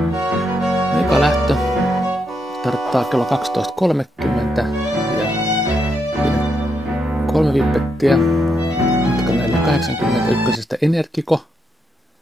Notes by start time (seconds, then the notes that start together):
0.10 F#4 A#4 C#5
0.30 F#1 F#2 C#3 F#3 A#3
0.34 F#4
0.47 B4
0.59 F#4 A#4 C#5
1.02 C#2 C#3 F#3 A#3
1.06 F#4 A#4 D5
1.54 F#4 B4
1.76 F#1 F#2 C#3 F#3 A#3 F#4
2.02 C#5
2.26 D4 F#4 B4
4.18 D2 D3 A3 C#4 F#4
4.73 C#5
4.83 D5
4.92 A1 A2 D3 A3 C#4
4.96 F#4
5.20 E5
5.30 F#5
5.65 D2 D3 A3 C#4 F#4 E5
5.91 D5
6.14 D2 D3 A3 B3 F#4
6.86 D2 D3 A3 B3 F#4
7.59 D2 D3 A3 B3 F#4
8.05 E2 D3 E3 G#3 B3 E4
8.57 E5
8.70 F#5
8.77 B1 B2 D3 G#3 B3
8.81 E4
9.04 G#5
9.18 F#5
9.30 E5
9.52 E2 D3 E3 G#3 B3 E4 G#5
9.89 F#5
9.99 A1 A2 C#3 G3 A3 E4 G5
10.26 A5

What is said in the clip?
No eka lähtö starttaa kello 12.30 ja siinä kolme vippettiä matka 481 Energiko.